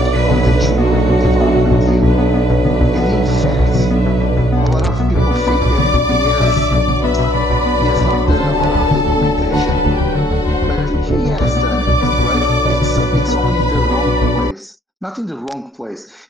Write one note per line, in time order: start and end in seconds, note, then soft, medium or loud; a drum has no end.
0.00 4.91 B1 medium
0.00 5.15 B1 medium
0.00 4.79 F#3 medium
0.00 0.16 F#3 medium
0.00 0.15 B3 medium
0.00 4.79 D4 loud
0.00 0.13 D5 loud
0.00 0.15 F#5 medium
0.15 0.25 B2 loud
0.15 0.30 D3 medium
0.15 0.30 D4 medium
0.15 0.78 B4 loud
0.15 0.30 D5 medium
0.31 0.40 B2 medium
0.31 0.47 F#3 medium
0.31 0.47 B3 medium
0.31 0.47 F#5 medium
0.31 taiko mid medium
0.46 0.56 B2 loud
0.46 0.63 D3 medium
0.46 0.62 D4 medium
0.46 0.62 D5 medium
0.46 taiko medium
0.61 0.72 B2 medium
0.61 0.78 F#3 medium
0.61 0.77 B3 medium
0.61 0.78 F#5 medium
0.61 taiko mid medium
0.77 0.92 D3 medium
0.77 0.87 B3 medium
0.77 0.92 D4 medium
0.77 2.03 F#4 loud
0.77 0.93 D5 medium
0.92 1.03 B2 loud
0.92 1.09 F#3 medium
0.92 1.08 B3 medium
0.92 1.09 F#5 medium
1.08 1.18 B2 medium
1.08 1.25 D3 medium
1.08 1.24 D4 medium
1.08 1.25 D5 medium
1.24 1.34 B2 loud
1.24 1.40 F#3 medium
1.24 1.40 B3 medium
1.24 1.41 F#5 medium
1.24 taiko medium
1.40 1.55 D3 medium
1.40 1.50 B3 medium
1.40 1.55 D4 medium
1.40 1.55 D5 medium
1.40 3.24 E5 medium
1.56 1.65 B2 medium
1.56 1.72 F#3 medium
1.56 1.71 B3 medium
1.56 1.72 F#5 medium
1.71 1.81 B2 medium
1.71 1.87 D3 medium
1.71 1.87 D4 medium
1.71 1.87 D5 medium
1.71 taiko medium
1.87 2.03 F#3 soft
1.87 2.03 B3 soft
1.87 1.97 B3 medium
1.87 2.03 F#5 medium
2.03 2.12 B2 medium
2.03 2.18 D3 medium
2.03 2.17 D4 medium
2.03 4.49 B4 medium
2.03 2.18 D5 medium
2.03 taiko medium
2.18 2.34 F#3 medium
2.18 2.28 B3 medium
2.18 2.34 B3 soft
2.18 2.34 F#5 medium
2.34 2.50 D3 medium
2.34 2.43 B3 medium
2.34 2.50 D4 medium
2.34 2.50 D5 medium
2.50 2.59 B2 loud
2.50 2.66 F#3 soft
2.50 2.65 B3 soft
2.50 2.65 F#5 medium
2.50 taiko medium
2.65 2.80 D3 medium
2.65 2.74 B3 medium
2.65 2.80 D4 medium
2.65 2.95 D5 medium
2.65 taiko mid medium
2.80 2.90 B2 loud
2.80 2.96 F#3 medium
2.80 2.97 B3 soft
2.80 taiko medium
2.96 3.12 D3 medium
2.96 3.06 B3 medium
2.96 3.12 D4 soft
2.96 3.28 E5 medium
2.96 4.80 F#5 soft
3.12 3.21 B2 medium
3.12 3.28 F#3 soft
3.12 3.28 B3 medium
3.27 3.37 B2 loud
3.27 3.42 D3 medium
3.27 3.43 D4 medium
3.27 3.59 D5 medium
3.43 3.53 B2 medium
3.43 3.59 F#3 soft
3.43 3.59 B3 medium
3.43 taiko mid medium
3.59 3.68 B2 loud
3.59 3.75 D3 soft
3.59 3.75 D4 soft
3.59 3.90 F#5 medium
3.59 taiko medium
3.74 3.84 B2 medium
3.74 3.90 F#3 soft
3.74 3.91 B3 soft
3.74 taiko mid medium
3.90 4.05 D3 medium
3.90 4.00 B3 medium
3.90 4.05 D4 medium
3.90 4.22 E5 medium
4.06 4.15 B2 loud
4.06 4.21 F#3 medium
4.06 4.22 B3 soft
4.21 4.31 B2 medium
4.21 4.37 D3 medium
4.21 4.37 D4 soft
4.21 4.53 D5 medium
4.37 4.46 B2 medium
4.37 4.53 F#3 medium
4.37 4.53 B3 soft
4.37 taiko medium
4.52 4.67 D3 soft
4.52 4.62 B3 medium
4.52 4.67 D4 medium
4.52 4.83 F#5 medium
4.68 4.77 B2 medium
4.68 4.84 F#3 soft
4.68 4.84 B3 soft
4.84 4.93 B2 loud
4.84 5.00 D3 soft
4.84 5.00 D4 soft
4.84 5.14 E5 medium
4.84 taiko medium
4.99 5.16 F#3 soft
4.99 5.15 B3 soft
4.99 5.09 B3 medium
5.15 5.22 B1 medium
5.15 8.30 B1 medium
5.15 5.25 B2 loud
5.15 5.22 B2 medium
5.15 11.36 F#3 medium
5.15 11.36 D4 medium
5.15 5.74 B4 medium
5.15 6.99 D5 loud
5.15 6.99 D6 loud
5.15 taiko loud
5.31 5.37 B2 medium
5.31 5.40 B3 medium
5.46 5.53 B1 medium
5.46 5.53 B2 medium
5.46 5.56 B3 medium
5.46 7.31 B5 medium
5.62 5.71 B2 loud
5.62 5.68 B2 medium
5.62 taiko medium
5.78 5.85 B1 medium
5.78 5.84 B2 medium
5.78 5.87 B3 medium
5.78 6.40 D5 medium
5.78 taiko mid medium
5.93 6.00 B2 medium
5.93 6.03 B2 loud
5.93 taiko medium
6.09 6.16 B1 medium
6.09 6.16 B2 medium
6.09 6.19 B3 medium
6.24 6.31 B2 medium
6.24 6.34 B2 medium
6.40 6.47 B1 medium
6.40 6.47 B2 medium
6.40 6.50 B2 loud
6.40 6.71 E5 medium
6.56 6.62 B2 medium
6.56 6.66 B2 medium
6.56 taiko mid medium
6.71 6.78 B1 medium
6.71 6.77 B2 medium
6.71 6.81 B2 loud
6.71 7.03 D5 medium
6.71 taiko medium
6.87 6.93 B2 medium
6.87 6.97 B2 medium
6.87 taiko mid medium
7.02 7.09 B1 medium
7.02 7.10 B1 medium
7.02 7.08 B2 medium
7.02 7.13 B3 medium
7.02 8.25 B4 medium
7.02 7.34 E5 medium
7.02 8.28 B5 loud
7.18 7.24 B2 medium
7.18 7.28 B2 loud
7.34 7.40 B1 medium
7.34 7.41 B1 medium
7.34 7.40 B2 medium
7.34 7.44 B2 medium
7.34 8.26 D5 medium
7.49 7.56 B2 medium
7.49 7.59 B2 medium
7.49 taiko medium
7.66 7.75 B3 medium
7.81 7.87 B2 medium
7.81 7.91 B2 medium
7.96 8.03 B1 medium
7.96 8.03 B2 medium
7.96 8.06 B2 loud
7.96 taiko medium
8.11 8.18 B2 medium
8.11 8.22 B3 medium
8.27 11.42 D1 medium
8.27 8.34 D2 medium
8.27 8.37 D2 medium
8.27 8.34 D2 medium
8.27 8.33 D3 medium
8.27 9.50 A4 medium
8.27 8.58 C5 medium
8.27 9.51 A5 loud
8.27 taiko loud
8.43 8.49 D3 medium
8.43 8.53 D3 medium
8.58 8.65 D2 medium
8.58 8.65 D3 medium
8.58 8.69 D3 medium
8.58 8.90 B4 medium
8.74 8.84 D2 loud
8.74 8.81 D3 medium
8.74 taiko medium
8.90 8.97 D2 medium
8.90 8.96 D3 medium
8.90 9.00 D3 medium
8.90 9.53 A4 medium
8.90 taiko mid medium
9.06 9.15 D2 medium
9.06 9.12 D3 medium
9.06 taiko medium
9.21 9.28 D2 medium
9.21 9.31 D3 medium
9.21 9.28 D3 medium
9.37 9.47 D2 medium
9.37 9.44 D3 medium
9.52 9.62 D2 medium
9.52 9.59 D2 medium
9.52 9.60 D2 medium
9.52 9.59 D3 medium
9.52 9.73 F#4 medium
9.52 10.15 B4 medium
9.52 9.73 F#5 medium
9.52 11.37 A5 medium
9.68 9.78 D2 medium
9.68 9.75 D3 medium
9.68 taiko mid medium
9.74 9.95 A4 medium
9.74 9.94 A5 medium
9.84 9.93 D2 medium
9.84 9.91 D2 medium
9.84 9.90 D3 medium
9.84 taiko medium
9.95 10.15 G4 medium
9.95 10.16 G5 medium
9.99 10.09 D2 medium
9.99 10.06 D3 medium
9.99 taiko mid medium
10.15 10.22 D2 medium
10.15 10.24 D3 medium
10.15 10.22 D3 medium
10.15 11.09 F#4 medium
10.15 10.47 A4 medium
10.15 11.09 F#5 medium
10.30 10.40 D2 loud
10.30 10.37 D3 medium
10.46 10.56 D2 medium
10.46 10.53 D2 medium
10.46 10.53 D3 medium
10.46 10.77 C5 medium
10.62 10.71 D2 medium
10.62 10.69 D3 medium
10.62 taiko medium
10.78 10.87 D3 medium
10.78 11.09 B4 medium
10.93 11.03 D2 medium
10.93 11.00 D3 medium
11.09 11.18 D2 medium
11.09 11.16 D2 medium
11.09 11.15 D3 medium
11.09 11.40 A4 medium
11.09 taiko medium
11.25 11.34 D3 medium
11.25 11.32 D3 medium
11.40 11.46 B1 medium
11.40 14.51 B1 medium
11.40 11.50 B2 medium
11.40 11.47 B2 medium
11.40 14.51 F#3 medium
11.40 14.51 D4 medium
11.40 13.24 D5 medium
11.40 12.03 D5 medium
11.40 13.24 D6 loud
11.40 taiko medium
11.56 11.62 B2 medium
11.56 11.66 B3 medium
11.71 11.78 B1 medium
11.71 11.78 B2 medium
11.71 11.81 B3 medium
11.87 11.93 B2 medium
11.87 11.97 B2 loud
11.87 taiko medium
12.02 12.09 B1 medium
12.02 12.09 B2 medium
12.02 12.12 B3 medium
12.02 12.34 B4 medium
12.02 taiko mid medium
12.18 12.28 B2 medium
12.18 12.25 B2 medium
12.18 taiko medium
12.33 12.40 B1 medium
12.33 12.41 B2 medium
12.33 12.43 B3 medium
12.33 12.65 A4 medium
12.49 12.59 B2 medium
12.49 12.56 B2 medium
12.65 12.71 B1 medium
12.65 12.75 B2 medium
12.65 12.72 B2 medium
12.65 13.90 B4 medium
12.65 14.49 D5 medium
12.81 12.90 B2 medium
12.81 12.88 B2 medium
12.81 taiko mid medium
12.95 13.02 B1 medium
12.95 13.03 B1 medium
12.95 13.06 B2 medium
12.95 13.03 B2 medium
12.95 taiko medium
13.12 13.22 B2 medium
13.12 13.19 B2 medium
13.12 taiko mid medium
13.27 13.34 B1 medium
13.27 13.35 B2 medium
13.27 13.37 B3 medium
13.27 14.51 B4 medium
13.27 14.50 B5 loud
13.44 13.53 B2 medium
13.44 13.50 B2 medium
13.58 13.65 B1 medium
13.58 13.69 B2 medium
13.58 13.66 B2 medium
13.75 13.84 B2 medium
13.75 13.81 B2 medium
13.75 taiko medium
13.90 14.00 B3 medium
13.90 14.51 D5 medium
14.06 14.15 B2 medium
14.06 14.13 B2 medium
14.21 14.27 B1 medium
14.21 14.28 B1 medium
14.21 14.31 B2 medium
14.21 14.28 B2 medium
14.21 taiko medium
14.37 14.44 B2 medium
14.37 14.47 B3 medium